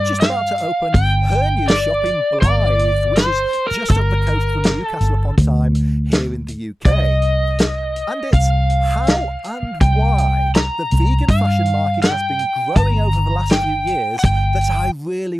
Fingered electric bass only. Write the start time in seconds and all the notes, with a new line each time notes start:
Already playing: G2
0.94 G1
2.42 G1
3.71 muted fingered electric bass stroke
3.90 G1
5.00 G1
5.38 D2
6.85 C2
8.33 C2
9.63 muted fingered electric bass stroke
9.81 C2
10.92 C2
11.29 G2
12.76 G1
14.24 G1